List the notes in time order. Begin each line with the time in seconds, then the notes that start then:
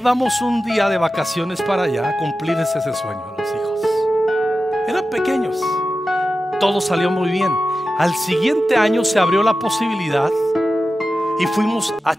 0.25 G#5
0.70 E5
1.14 C#5
1.59 G#4
2.04 G#5
2.48 E5
2.93 C#5
3.38 G#4
3.83 A4
4.28 F#5
4.73 G#5
5.17 F#4
5.62 C#6
6.07 F#5
6.53 G#4
6.97 F#4
7.41 C#6
7.86 A5
8.31 A4
8.75 E4
9.21 C#6
9.65 A5
10.10 A4
10.55 E4
11.00 C6
11.45 G#5
11.88 G#4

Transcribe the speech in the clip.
vamos un día de vacaciones para allá a cumplir ese, sueño a los hijos. Eran pequeños, todo salió muy bien. Al siguiente año se abrió la posibilidad y fuimos a